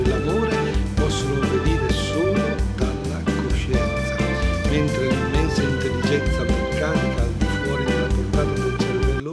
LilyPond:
<<
  \new Staff \with { instrumentName = "Tonewheel organ" } { \time 4/4 \key g \mixolydian \tempo 4 = 130 a'4. r8 g'4 a'4 | d''4. r2 r8 | d''2 c''4 a'4 | b'4 c''2~ c''8 r8 |
b'4. r8 g'4 g'4 | }
  \new Staff \with { instrumentName = "Clean electric guitar" } { \time 4/4 \key g \mixolydian r4 <d' g' b'>8 r4. <d' g' b'>8 r8 | r4 <d' g' b'>8 r4. <d' g' b'>8 r8 | r4 <f' a' c''>8 r4. <f' a' c''>8 r8 | r4 <e' g' c''>8 r4. <e' g' c''>8 r8 |
r4 <d' g' b'>8 r4. <d' g' b'>8 r8 | }
  \new Staff \with { instrumentName = "Grand piano" } { \time 4/4 \key g \mixolydian <g b d' g'>8 r8 <g b d' g'>8 r8 <g b d' g'>8 r8 <g b d' g'>8 r8 | <g b d' g'>8 r8 <g b d' g'>8 r8 <g b d' g'>8 r8 <g b d' g'>8 r8 | <a c' f' a'>8 r8 <a c' f' a'>8 r8 <a c' f' a'>8 r8 <a c' f' a'>8 <g c' e' g'>8~ | <g c' e' g'>8 r8 <g c' e' g'>8 r8 <g c' e' g'>8 r8 <g c' e' g'>8 r8 |
<g b d' g'>8 r8 <g b d' g'>8 r8 <g b d' g'>8 r8 <g b d' g'>8 r8 | }
  \new Staff \with { instrumentName = "Picked electric bass" } { \clef bass \time 4/4 \key g \mixolydian g,,8 d,8 d,8 g,8 g,,8 b,,8 f,,8 fis,,8 | g,,8. g,,16 d,8 g,4 e,8 d,8 e,,8 | f,,8 c,8 c,8 f,8 f,,8 a,,8 ees,,8 e,,8 | e,,8. f,,16 g,,8 e,4 d,8 c,8 fis,,8 |
g,,8 d,8 d,8 g,8 g,,8 b,,8 bes,,8 b,,8 | }
  \new DrumStaff \with { instrumentName = "Drums" } \drummode { \time 4/4 <hh bd sn>16 hh16 hh8 <hh sn>8 <hh bd>16 hh16 <hh bd sn>8 hh8 <hh sn>16 sn16 <hh bd>8 | <hh bd sn>8 hh8 <hh sn>8 <hh bd>8 <hh bd sn>8 hh8 <hh sn>16 sn16 <hh bd>8 | <hh bd sn>16 hh16 hh8 <hh sn>8 <hh bd>16 hh16 <hh bd sn>8 hh8 <hh sn>16 sn16 <hh bd>8 | <hh sn>16 hh16 hh8 <hh sn>8 <hh bd>8 <hh bd sn>8 hh8 <hh sn>8 <hh bd>8 |
<hh bd sn>16 hh16 hh8 <hh sn>8 <hh bd>8 <hh bd sn>8 hh8 <hh sn>16 sn16 <hh bd>8 | }
>>